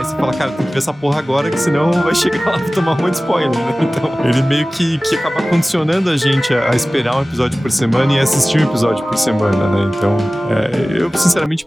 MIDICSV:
0, 0, Header, 1, 5, 480
1, 0, Start_track
1, 0, Tempo, 400000
1, 1832, Time_signature, 4, 2, 24, 8
1, 13751, End_track
2, 0, Start_track
2, 0, Title_t, "Tonewheel organ"
2, 0, Program_c, 0, 16
2, 0, Note_on_c, 0, 63, 67
2, 672, Note_off_c, 0, 63, 0
2, 1702, Note_on_c, 0, 69, 93
2, 1847, Note_off_c, 0, 69, 0
2, 1873, Note_on_c, 0, 70, 87
2, 2155, Note_off_c, 0, 70, 0
2, 2164, Note_on_c, 0, 62, 57
2, 2318, Note_off_c, 0, 62, 0
2, 2352, Note_on_c, 0, 65, 79
2, 2635, Note_off_c, 0, 65, 0
2, 2661, Note_on_c, 0, 69, 86
2, 2807, Note_off_c, 0, 69, 0
2, 2862, Note_on_c, 0, 70, 96
2, 3131, Note_off_c, 0, 70, 0
2, 3135, Note_on_c, 0, 69, 88
2, 3284, Note_off_c, 0, 69, 0
2, 3327, Note_on_c, 0, 67, 73
2, 3603, Note_off_c, 0, 67, 0
2, 3604, Note_on_c, 0, 65, 83
2, 3758, Note_off_c, 0, 65, 0
2, 3785, Note_on_c, 0, 64, 76
2, 4071, Note_off_c, 0, 64, 0
2, 4081, Note_on_c, 0, 60, 85
2, 4237, Note_off_c, 0, 60, 0
2, 4269, Note_on_c, 0, 58, 75
2, 4554, Note_off_c, 0, 58, 0
2, 4565, Note_on_c, 0, 64, 79
2, 5635, Note_off_c, 0, 64, 0
2, 6018, Note_on_c, 0, 69, 85
2, 6165, Note_off_c, 0, 69, 0
2, 6197, Note_on_c, 0, 71, 84
2, 6477, Note_off_c, 0, 71, 0
2, 6505, Note_on_c, 0, 72, 104
2, 6648, Note_off_c, 0, 72, 0
2, 7459, Note_on_c, 0, 69, 85
2, 7605, Note_off_c, 0, 69, 0
2, 7643, Note_on_c, 0, 71, 80
2, 7920, Note_off_c, 0, 71, 0
2, 7942, Note_on_c, 0, 72, 104
2, 8031, Note_off_c, 0, 72, 0
2, 9549, Note_on_c, 0, 60, 64
2, 9561, Note_on_c, 0, 63, 83
2, 9821, Note_off_c, 0, 60, 0
2, 9828, Note_off_c, 0, 63, 0
2, 9867, Note_on_c, 0, 57, 54
2, 9871, Note_on_c, 0, 60, 77
2, 10293, Note_off_c, 0, 57, 0
2, 10295, Note_off_c, 0, 60, 0
2, 10332, Note_on_c, 0, 60, 72
2, 10338, Note_on_c, 0, 63, 90
2, 10765, Note_off_c, 0, 60, 0
2, 10805, Note_off_c, 0, 63, 0
2, 10819, Note_on_c, 0, 63, 97
2, 10830, Note_on_c, 0, 60, 65
2, 11255, Note_off_c, 0, 60, 0
2, 11295, Note_off_c, 0, 63, 0
2, 11302, Note_on_c, 0, 65, 96
2, 11316, Note_on_c, 0, 62, 71
2, 12677, Note_off_c, 0, 65, 0
2, 12684, Note_off_c, 0, 62, 0
2, 13372, Note_on_c, 0, 65, 84
2, 13379, Note_on_c, 0, 60, 64
2, 13509, Note_off_c, 0, 65, 0
2, 13514, Note_off_c, 0, 60, 0
2, 13697, Note_on_c, 0, 63, 76
2, 13701, Note_on_c, 0, 60, 61
2, 13751, Note_off_c, 0, 60, 0
2, 13751, Note_off_c, 0, 63, 0
2, 13751, End_track
3, 0, Start_track
3, 0, Title_t, "Hollow-body jazz guitar"
3, 0, Program_c, 1, 26
3, 225, Note_on_c, 1, 55, 58
3, 231, Note_on_c, 1, 60, 60
3, 240, Note_on_c, 1, 63, 66
3, 376, Note_off_c, 1, 55, 0
3, 379, Note_off_c, 1, 60, 0
3, 384, Note_off_c, 1, 63, 0
3, 703, Note_on_c, 1, 50, 59
3, 705, Note_on_c, 1, 54, 55
3, 716, Note_on_c, 1, 60, 61
3, 717, Note_on_c, 1, 63, 71
3, 855, Note_off_c, 1, 50, 0
3, 856, Note_off_c, 1, 54, 0
3, 861, Note_off_c, 1, 60, 0
3, 862, Note_off_c, 1, 63, 0
3, 1828, Note_on_c, 1, 53, 50
3, 1839, Note_on_c, 1, 58, 54
3, 1842, Note_on_c, 1, 62, 54
3, 2111, Note_off_c, 1, 53, 0
3, 2116, Note_off_c, 1, 58, 0
3, 2118, Note_off_c, 1, 62, 0
3, 3584, Note_on_c, 1, 52, 62
3, 3592, Note_on_c, 1, 58, 65
3, 3598, Note_on_c, 1, 62, 68
3, 4199, Note_off_c, 1, 52, 0
3, 4203, Note_off_c, 1, 58, 0
3, 4206, Note_off_c, 1, 62, 0
3, 4544, Note_on_c, 1, 52, 72
3, 4554, Note_on_c, 1, 58, 78
3, 4559, Note_on_c, 1, 62, 77
3, 4696, Note_off_c, 1, 52, 0
3, 4701, Note_off_c, 1, 58, 0
3, 4703, Note_off_c, 1, 62, 0
3, 5024, Note_on_c, 1, 52, 60
3, 5032, Note_on_c, 1, 58, 64
3, 5040, Note_on_c, 1, 62, 71
3, 5176, Note_off_c, 1, 52, 0
3, 5180, Note_off_c, 1, 58, 0
3, 5184, Note_off_c, 1, 62, 0
3, 6459, Note_on_c, 1, 53, 59
3, 6463, Note_on_c, 1, 57, 67
3, 6468, Note_on_c, 1, 63, 73
3, 6475, Note_on_c, 1, 67, 67
3, 6613, Note_off_c, 1, 53, 0
3, 6615, Note_off_c, 1, 57, 0
3, 6617, Note_off_c, 1, 63, 0
3, 6621, Note_off_c, 1, 67, 0
3, 8064, Note_on_c, 1, 52, 56
3, 8069, Note_on_c, 1, 58, 68
3, 8079, Note_on_c, 1, 62, 71
3, 8348, Note_off_c, 1, 52, 0
3, 8350, Note_off_c, 1, 58, 0
3, 8355, Note_off_c, 1, 62, 0
3, 9990, Note_on_c, 1, 53, 55
3, 9996, Note_on_c, 1, 57, 50
3, 10001, Note_on_c, 1, 63, 57
3, 10005, Note_on_c, 1, 67, 56
3, 10720, Note_off_c, 1, 53, 0
3, 10724, Note_off_c, 1, 57, 0
3, 10726, Note_off_c, 1, 63, 0
3, 10728, Note_off_c, 1, 67, 0
3, 11424, Note_on_c, 1, 56, 49
3, 11433, Note_on_c, 1, 60, 56
3, 11439, Note_on_c, 1, 62, 51
3, 11709, Note_off_c, 1, 56, 0
3, 11713, Note_off_c, 1, 60, 0
3, 11716, Note_off_c, 1, 62, 0
3, 12876, Note_on_c, 1, 56, 57
3, 12884, Note_on_c, 1, 60, 60
3, 12887, Note_on_c, 1, 62, 65
3, 13156, Note_off_c, 1, 56, 0
3, 13160, Note_off_c, 1, 60, 0
3, 13162, Note_off_c, 1, 62, 0
3, 13363, Note_on_c, 1, 53, 61
3, 13368, Note_on_c, 1, 57, 55
3, 13372, Note_on_c, 1, 63, 60
3, 13374, Note_on_c, 1, 67, 63
3, 13640, Note_off_c, 1, 53, 0
3, 13642, Note_off_c, 1, 57, 0
3, 13644, Note_off_c, 1, 63, 0
3, 13646, Note_off_c, 1, 67, 0
3, 13751, End_track
4, 0, Start_track
4, 0, Title_t, "Tonewheel organ"
4, 0, Program_c, 2, 16
4, 0, Note_on_c, 2, 39, 79
4, 376, Note_off_c, 2, 39, 0
4, 393, Note_on_c, 2, 43, 83
4, 858, Note_off_c, 2, 43, 0
4, 864, Note_on_c, 2, 38, 80
4, 1334, Note_off_c, 2, 38, 0
4, 1344, Note_on_c, 2, 45, 80
4, 1814, Note_off_c, 2, 45, 0
4, 1825, Note_on_c, 2, 43, 87
4, 2294, Note_off_c, 2, 43, 0
4, 2306, Note_on_c, 2, 39, 86
4, 2775, Note_off_c, 2, 39, 0
4, 2787, Note_on_c, 2, 41, 82
4, 3255, Note_off_c, 2, 41, 0
4, 3270, Note_on_c, 2, 38, 86
4, 3737, Note_off_c, 2, 38, 0
4, 3748, Note_on_c, 2, 36, 75
4, 4216, Note_off_c, 2, 36, 0
4, 4232, Note_on_c, 2, 33, 89
4, 4698, Note_off_c, 2, 33, 0
4, 4710, Note_on_c, 2, 31, 92
4, 5177, Note_off_c, 2, 31, 0
4, 5194, Note_on_c, 2, 30, 89
4, 5659, Note_off_c, 2, 30, 0
4, 5672, Note_on_c, 2, 29, 86
4, 6137, Note_off_c, 2, 29, 0
4, 6151, Note_on_c, 2, 36, 92
4, 6617, Note_off_c, 2, 36, 0
4, 6632, Note_on_c, 2, 33, 87
4, 7097, Note_off_c, 2, 33, 0
4, 7107, Note_on_c, 2, 34, 94
4, 7574, Note_off_c, 2, 34, 0
4, 7588, Note_on_c, 2, 36, 88
4, 8055, Note_off_c, 2, 36, 0
4, 8067, Note_on_c, 2, 38, 85
4, 8534, Note_off_c, 2, 38, 0
4, 8544, Note_on_c, 2, 40, 94
4, 9013, Note_off_c, 2, 40, 0
4, 9022, Note_on_c, 2, 43, 94
4, 9492, Note_off_c, 2, 43, 0
4, 9506, Note_on_c, 2, 41, 77
4, 9974, Note_off_c, 2, 41, 0
4, 9988, Note_on_c, 2, 39, 89
4, 10279, Note_off_c, 2, 39, 0
4, 10295, Note_on_c, 2, 39, 38
4, 10381, Note_off_c, 2, 39, 0
4, 10460, Note_on_c, 2, 36, 81
4, 10931, Note_off_c, 2, 36, 0
4, 10950, Note_on_c, 2, 33, 81
4, 11417, Note_off_c, 2, 33, 0
4, 11431, Note_on_c, 2, 34, 80
4, 11898, Note_off_c, 2, 34, 0
4, 11913, Note_on_c, 2, 36, 90
4, 12380, Note_off_c, 2, 36, 0
4, 12393, Note_on_c, 2, 38, 86
4, 12859, Note_off_c, 2, 38, 0
4, 12874, Note_on_c, 2, 39, 82
4, 13341, Note_off_c, 2, 39, 0
4, 13353, Note_on_c, 2, 41, 76
4, 13509, Note_off_c, 2, 41, 0
4, 13511, Note_on_c, 2, 39, 54
4, 13672, Note_on_c, 2, 36, 60
4, 13674, Note_off_c, 2, 39, 0
4, 13751, Note_off_c, 2, 36, 0
4, 13751, End_track
5, 0, Start_track
5, 0, Title_t, "Drums"
5, 392, Note_on_c, 9, 36, 21
5, 392, Note_on_c, 9, 44, 52
5, 392, Note_on_c, 9, 51, 61
5, 512, Note_off_c, 9, 36, 0
5, 512, Note_off_c, 9, 44, 0
5, 512, Note_off_c, 9, 51, 0
5, 551, Note_on_c, 9, 38, 27
5, 671, Note_off_c, 9, 38, 0
5, 714, Note_on_c, 9, 38, 41
5, 834, Note_off_c, 9, 38, 0
5, 869, Note_on_c, 9, 36, 21
5, 869, Note_on_c, 9, 51, 61
5, 989, Note_off_c, 9, 36, 0
5, 989, Note_off_c, 9, 51, 0
5, 1346, Note_on_c, 9, 44, 53
5, 1346, Note_on_c, 9, 51, 64
5, 1349, Note_on_c, 9, 36, 20
5, 1466, Note_off_c, 9, 44, 0
5, 1466, Note_off_c, 9, 51, 0
5, 1469, Note_off_c, 9, 36, 0
5, 1661, Note_on_c, 9, 51, 44
5, 1781, Note_off_c, 9, 51, 0
5, 1827, Note_on_c, 9, 51, 56
5, 1829, Note_on_c, 9, 36, 22
5, 1947, Note_off_c, 9, 51, 0
5, 1949, Note_off_c, 9, 36, 0
5, 2308, Note_on_c, 9, 44, 54
5, 2308, Note_on_c, 9, 51, 65
5, 2309, Note_on_c, 9, 36, 23
5, 2428, Note_off_c, 9, 44, 0
5, 2428, Note_off_c, 9, 51, 0
5, 2429, Note_off_c, 9, 36, 0
5, 2791, Note_on_c, 9, 36, 19
5, 2791, Note_on_c, 9, 38, 35
5, 2791, Note_on_c, 9, 51, 63
5, 2911, Note_off_c, 9, 36, 0
5, 2911, Note_off_c, 9, 38, 0
5, 2911, Note_off_c, 9, 51, 0
5, 3104, Note_on_c, 9, 36, 60
5, 3106, Note_on_c, 9, 51, 48
5, 3224, Note_off_c, 9, 36, 0
5, 3226, Note_off_c, 9, 51, 0
5, 3271, Note_on_c, 9, 44, 50
5, 3271, Note_on_c, 9, 51, 69
5, 3272, Note_on_c, 9, 36, 18
5, 3391, Note_off_c, 9, 44, 0
5, 3391, Note_off_c, 9, 51, 0
5, 3392, Note_off_c, 9, 36, 0
5, 3586, Note_on_c, 9, 51, 45
5, 3706, Note_off_c, 9, 51, 0
5, 3754, Note_on_c, 9, 36, 22
5, 3755, Note_on_c, 9, 51, 61
5, 3874, Note_off_c, 9, 36, 0
5, 3875, Note_off_c, 9, 51, 0
5, 4235, Note_on_c, 9, 36, 21
5, 4238, Note_on_c, 9, 44, 52
5, 4238, Note_on_c, 9, 51, 75
5, 4355, Note_off_c, 9, 36, 0
5, 4358, Note_off_c, 9, 44, 0
5, 4358, Note_off_c, 9, 51, 0
5, 4714, Note_on_c, 9, 36, 24
5, 4715, Note_on_c, 9, 51, 58
5, 4834, Note_off_c, 9, 36, 0
5, 4835, Note_off_c, 9, 51, 0
5, 5193, Note_on_c, 9, 44, 61
5, 5193, Note_on_c, 9, 51, 66
5, 5194, Note_on_c, 9, 36, 23
5, 5313, Note_off_c, 9, 44, 0
5, 5313, Note_off_c, 9, 51, 0
5, 5314, Note_off_c, 9, 36, 0
5, 5674, Note_on_c, 9, 36, 21
5, 5674, Note_on_c, 9, 51, 61
5, 5794, Note_off_c, 9, 36, 0
5, 5794, Note_off_c, 9, 51, 0
5, 6153, Note_on_c, 9, 36, 20
5, 6154, Note_on_c, 9, 44, 53
5, 6154, Note_on_c, 9, 51, 69
5, 6273, Note_off_c, 9, 36, 0
5, 6274, Note_off_c, 9, 44, 0
5, 6274, Note_off_c, 9, 51, 0
5, 6465, Note_on_c, 9, 38, 39
5, 6465, Note_on_c, 9, 51, 44
5, 6585, Note_off_c, 9, 38, 0
5, 6585, Note_off_c, 9, 51, 0
5, 6632, Note_on_c, 9, 36, 20
5, 6633, Note_on_c, 9, 38, 39
5, 6633, Note_on_c, 9, 51, 63
5, 6752, Note_off_c, 9, 36, 0
5, 6753, Note_off_c, 9, 38, 0
5, 6753, Note_off_c, 9, 51, 0
5, 6943, Note_on_c, 9, 36, 59
5, 7063, Note_off_c, 9, 36, 0
5, 7109, Note_on_c, 9, 36, 19
5, 7109, Note_on_c, 9, 44, 48
5, 7109, Note_on_c, 9, 51, 72
5, 7229, Note_off_c, 9, 36, 0
5, 7229, Note_off_c, 9, 44, 0
5, 7229, Note_off_c, 9, 51, 0
5, 7588, Note_on_c, 9, 36, 21
5, 7589, Note_on_c, 9, 51, 62
5, 7708, Note_off_c, 9, 36, 0
5, 7709, Note_off_c, 9, 51, 0
5, 8067, Note_on_c, 9, 44, 55
5, 8067, Note_on_c, 9, 51, 71
5, 8068, Note_on_c, 9, 36, 17
5, 8187, Note_off_c, 9, 44, 0
5, 8187, Note_off_c, 9, 51, 0
5, 8188, Note_off_c, 9, 36, 0
5, 8546, Note_on_c, 9, 36, 25
5, 8547, Note_on_c, 9, 51, 61
5, 8666, Note_off_c, 9, 36, 0
5, 8667, Note_off_c, 9, 51, 0
5, 9030, Note_on_c, 9, 44, 58
5, 9030, Note_on_c, 9, 48, 49
5, 9150, Note_off_c, 9, 44, 0
5, 9150, Note_off_c, 9, 48, 0
5, 9190, Note_on_c, 9, 47, 53
5, 9310, Note_off_c, 9, 47, 0
5, 9348, Note_on_c, 9, 47, 82
5, 9468, Note_off_c, 9, 47, 0
5, 9508, Note_on_c, 9, 36, 65
5, 9509, Note_on_c, 9, 49, 67
5, 9628, Note_off_c, 9, 36, 0
5, 9629, Note_off_c, 9, 49, 0
5, 9990, Note_on_c, 9, 36, 23
5, 9990, Note_on_c, 9, 44, 57
5, 9990, Note_on_c, 9, 51, 69
5, 10110, Note_off_c, 9, 36, 0
5, 10110, Note_off_c, 9, 44, 0
5, 10110, Note_off_c, 9, 51, 0
5, 10301, Note_on_c, 9, 38, 73
5, 10301, Note_on_c, 9, 51, 64
5, 10421, Note_off_c, 9, 38, 0
5, 10421, Note_off_c, 9, 51, 0
5, 10950, Note_on_c, 9, 44, 44
5, 10950, Note_on_c, 9, 51, 61
5, 10952, Note_on_c, 9, 36, 22
5, 11070, Note_off_c, 9, 44, 0
5, 11070, Note_off_c, 9, 51, 0
5, 11072, Note_off_c, 9, 36, 0
5, 11268, Note_on_c, 9, 51, 43
5, 11388, Note_off_c, 9, 51, 0
5, 11434, Note_on_c, 9, 36, 20
5, 11434, Note_on_c, 9, 51, 55
5, 11554, Note_off_c, 9, 36, 0
5, 11554, Note_off_c, 9, 51, 0
5, 11915, Note_on_c, 9, 36, 23
5, 11916, Note_on_c, 9, 44, 48
5, 11916, Note_on_c, 9, 51, 59
5, 12035, Note_off_c, 9, 36, 0
5, 12036, Note_off_c, 9, 44, 0
5, 12036, Note_off_c, 9, 51, 0
5, 12226, Note_on_c, 9, 38, 53
5, 12226, Note_on_c, 9, 51, 42
5, 12346, Note_off_c, 9, 38, 0
5, 12346, Note_off_c, 9, 51, 0
5, 12394, Note_on_c, 9, 36, 22
5, 12395, Note_on_c, 9, 51, 57
5, 12514, Note_off_c, 9, 36, 0
5, 12515, Note_off_c, 9, 51, 0
5, 12877, Note_on_c, 9, 36, 21
5, 12880, Note_on_c, 9, 44, 60
5, 12880, Note_on_c, 9, 51, 61
5, 12997, Note_off_c, 9, 36, 0
5, 13000, Note_off_c, 9, 44, 0
5, 13000, Note_off_c, 9, 51, 0
5, 13193, Note_on_c, 9, 51, 45
5, 13313, Note_off_c, 9, 51, 0
5, 13358, Note_on_c, 9, 36, 18
5, 13361, Note_on_c, 9, 51, 56
5, 13478, Note_off_c, 9, 36, 0
5, 13481, Note_off_c, 9, 51, 0
5, 13668, Note_on_c, 9, 36, 74
5, 13668, Note_on_c, 9, 51, 63
5, 13751, Note_off_c, 9, 36, 0
5, 13751, Note_off_c, 9, 51, 0
5, 13751, End_track
0, 0, End_of_file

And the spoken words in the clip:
E você fala, cara, tem que ver essa porra agora, que senão vai chegar lá pra tomar um monte de spoiler, né? Então, ele meio que, que acaba condicionando a gente a, a esperar um episódio por semana e assistir um episódio por semana, né? Então, é, eu sinceramente